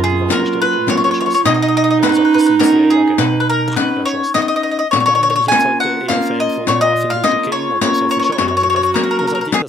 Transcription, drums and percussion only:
0.30 riq medium
0.88 riq medium
1.46 riq medium
2.03 riq medium
2.60 riq medium
3.18 riq medium
3.77 riq medium
4.35 riq medium
4.93 riq medium
5.52 riq medium
6.10 riq medium
6.67 riq medium
7.24 riq medium
7.81 riq medium
8.38 riq medium
8.96 riq medium
9.52 riq medium

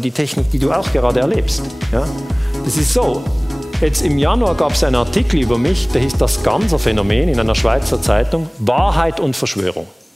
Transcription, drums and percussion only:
0.38 kick loud
0.38 closed hi-hat medium
0.38 shaker soft
0.50 closed hi-hat soft
0.50 shaker soft
0.62 open hi-hat loud
0.62 shaker medium
0.74 cross-stick medium
0.74 closed hi-hat medium
0.74 shaker soft
0.86 kick loud
0.86 clap loud
0.86 closed hi-hat medium
0.86 shaker soft
0.98 cross-stick medium
0.98 closed hi-hat soft
0.98 shaker soft
1.10 open hi-hat medium
1.10 shaker medium
1.22 closed hi-hat medium
1.22 shaker soft
1.34 kick loud
1.34 closed hi-hat medium
1.34 shaker soft
1.46 closed hi-hat soft
1.46 shaker soft
1.58 open hi-hat loud
1.58 shaker medium
1.70 closed hi-hat medium
1.70 shaker soft
1.82 kick loud
1.82 clap loud
1.82 closed hi-hat medium
1.82 shaker soft
1.94 closed hi-hat soft
1.94 shaker soft
2.06 open hi-hat medium
2.06 shaker medium
2.18 closed hi-hat medium
2.18 shaker soft
2.30 kick loud
2.30 closed hi-hat medium
2.30 shaker soft
2.42 closed hi-hat soft
2.42 shaker soft
2.54 open hi-hat loud
2.54 shaker medium
2.66 cross-stick medium
2.66 closed hi-hat medium
2.66 shaker soft
2.78 kick loud
2.78 clap loud
2.78 closed hi-hat medium
2.78 shaker soft
2.90 cross-stick medium
2.90 closed hi-hat soft
2.90 shaker soft
3.02 open hi-hat medium
3.02 shaker medium
3.14 closed hi-hat medium
3.14 shaker soft
3.26 kick loud
3.26 closed hi-hat medium
3.26 shaker soft
3.39 closed hi-hat soft
3.39 shaker soft
3.50 open hi-hat loud
3.50 shaker medium
3.62 closed hi-hat medium
3.62 shaker soft
3.74 kick loud
3.74 clap loud
3.74 closed hi-hat medium
3.74 shaker soft
3.86 clap soft
3.86 closed hi-hat soft
3.86 shaker soft
3.98 open hi-hat medium
3.98 shaker medium
4.11 closed hi-hat medium
4.11 shaker soft
4.22 kick loud
4.22 closed hi-hat medium
4.22 tambourine soft
4.22 shaker soft
4.35 closed hi-hat soft
4.35 shaker soft
4.46 open hi-hat loud
4.46 tambourine loud
4.46 shaker medium
4.58 cross-stick medium
4.58 closed hi-hat medium
4.58 tambourine medium
4.58 shaker soft
4.70 kick loud
4.70 clap loud
4.70 closed hi-hat medium
4.70 shaker soft
4.83 cross-stick medium
4.83 closed hi-hat soft
4.83 shaker soft
4.94 open hi-hat medium
4.94 tambourine loud
4.94 shaker medium
5.06 closed hi-hat soft
5.06 tambourine medium
5.06 shaker soft
5.18 kick loud
5.18 closed hi-hat medium
5.18 tambourine soft
5.18 shaker soft
5.30 closed hi-hat soft
5.30 shaker soft
5.42 open hi-hat loud
5.42 tambourine medium
5.42 shaker medium
5.54 closed hi-hat medium
5.54 tambourine medium
5.54 shaker soft
5.65 kick loud
5.65 clap loud
5.65 closed hi-hat medium
5.65 tambourine soft
5.65 shaker soft
5.78 closed hi-hat soft
5.78 shaker soft
5.89 open hi-hat loud
5.89 tambourine loud
5.89 shaker medium
6.02 closed hi-hat medium
6.02 tambourine medium
6.02 shaker soft
6.14 kick loud
6.14 closed hi-hat medium
6.14 shaker soft
6.27 closed hi-hat soft
6.27 shaker soft
6.37 open hi-hat loud
6.37 tambourine loud
6.37 shaker medium
6.50 cross-stick medium
6.50 closed hi-hat soft
6.50 tambourine medium
6.50 shaker soft
6.62 kick loud
6.62 clap loud
6.62 closed hi-hat medium
6.62 shaker soft
6.74 cross-stick medium
6.74 closed hi-hat soft
6.74 shaker soft
6.86 open hi-hat medium
6.86 tambourine loud
6.86 shaker medium
6.98 closed hi-hat medium
6.98 tambourine medium
6.98 shaker soft
7.10 kick loud
7.10 closed hi-hat medium
7.10 shaker soft
7.22 closed hi-hat soft
7.22 shaker soft
7.33 open hi-hat loud
7.33 tambourine loud
7.33 shaker medium
7.46 kick medium
7.46 closed hi-hat medium
7.46 tambourine medium
7.46 shaker soft
7.58 kick loud
7.58 clap loud
7.58 closed hi-hat medium
7.58 shaker soft
7.70 clap soft
7.70 closed hi-hat soft
7.70 shaker soft
7.81 open hi-hat loud
7.81 tambourine loud
7.81 shaker medium
7.94 closed hi-hat soft
7.94 tambourine medium
7.94 shaker soft
8.06 kick loud
8.78 kick loud

